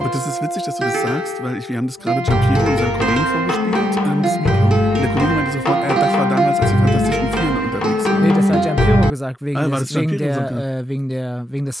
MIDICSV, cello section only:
0, 0, Header, 1, 2, 480
1, 0, Start_track
1, 0, Tempo, 481541
1, 110, Time_signature, 9, 3, 24, 8
1, 9078, End_track
2, 0, Start_track
2, 0, Title_t, "Cello section"
2, 0, Program_c, 0, 48
2, 1967, Note_on_c, 0, 55, 45
2, 2031, Note_on_c, 0, 53, 64
2, 2033, Note_off_c, 0, 55, 0
2, 2275, Note_off_c, 0, 53, 0
2, 2276, Note_on_c, 0, 55, 78
2, 2501, Note_off_c, 0, 55, 0
2, 2524, Note_on_c, 0, 57, 76
2, 2626, Note_off_c, 0, 57, 0
2, 2638, Note_on_c, 0, 57, 67
2, 2750, Note_off_c, 0, 57, 0
2, 2755, Note_on_c, 0, 58, 80
2, 2992, Note_on_c, 0, 60, 75
2, 2998, Note_off_c, 0, 58, 0
2, 3129, Note_off_c, 0, 60, 0
2, 3141, Note_on_c, 0, 60, 76
2, 3457, Note_off_c, 0, 60, 0
2, 3471, Note_on_c, 0, 57, 70
2, 3716, Note_off_c, 0, 57, 0
2, 3720, Note_on_c, 0, 55, 75
2, 4200, Note_off_c, 0, 55, 0
2, 4202, Note_on_c, 0, 53, 81
2, 4435, Note_on_c, 0, 55, 75
2, 4441, Note_off_c, 0, 53, 0
2, 4660, Note_off_c, 0, 55, 0
2, 4671, Note_on_c, 0, 57, 77
2, 4904, Note_on_c, 0, 58, 81
2, 4915, Note_off_c, 0, 57, 0
2, 5149, Note_on_c, 0, 60, 82
2, 5151, Note_off_c, 0, 58, 0
2, 5633, Note_off_c, 0, 60, 0
2, 5638, Note_on_c, 0, 53, 73
2, 5878, Note_off_c, 0, 53, 0
2, 5886, Note_on_c, 0, 55, 77
2, 5999, Note_off_c, 0, 55, 0
2, 6011, Note_on_c, 0, 55, 70
2, 6330, Note_off_c, 0, 55, 0
2, 6350, Note_on_c, 0, 53, 74
2, 6593, Note_off_c, 0, 53, 0
2, 6602, Note_on_c, 0, 55, 79
2, 6825, Note_on_c, 0, 57, 74
2, 6839, Note_off_c, 0, 55, 0
2, 7064, Note_on_c, 0, 58, 79
2, 7070, Note_off_c, 0, 57, 0
2, 7294, Note_on_c, 0, 60, 80
2, 7309, Note_off_c, 0, 58, 0
2, 7783, Note_on_c, 0, 57, 77
2, 7784, Note_off_c, 0, 60, 0
2, 8022, Note_on_c, 0, 55, 78
2, 8028, Note_off_c, 0, 57, 0
2, 8502, Note_on_c, 0, 53, 83
2, 8506, Note_off_c, 0, 55, 0
2, 8741, Note_on_c, 0, 55, 82
2, 8747, Note_off_c, 0, 53, 0
2, 8981, Note_on_c, 0, 57, 74
2, 8986, Note_off_c, 0, 55, 0
2, 9078, Note_off_c, 0, 57, 0
2, 9078, End_track
0, 0, End_of_file